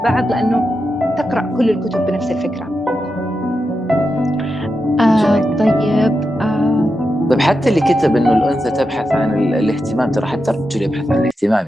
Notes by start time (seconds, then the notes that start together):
Already playing: D5 E5 F#5 G5 A5
0.05 B1 F#5
0.29 B3 G5
0.53 F#2 F#5
0.80 G2
1.01 F#2 E5
1.27 F#3
1.51 B3
1.73 F#3
1.93 F#2 D5
2.20 B3
2.44 F#2
2.67 G2
2.87 F#2 B4
3.15 F#3
3.42 B3
3.68 F#3
3.89 G1 E5
4.17 B3
4.40 G2
4.62 A2
4.84 G2
5.06 E3
5.24 B3 D5
5.49 E3
5.67 G1 E5
5.92 B3
6.14 G2
6.36 A2
6.57 G2
6.78 E3
6.99 B3
7.20 E3
7.36 F#1
7.63 C#4
7.81 C#2 G5
8.07 D2
8.25 C#2 F#5
8.50 C#3
8.71 C#4
8.92 C#3
9.10 G1 E5
9.36 B3
9.58 G2
9.82 A2
10.07 F#1
10.32 A#3
10.58 C#2
10.86 D2
11.09 B1 D3 B3 F#4 C#5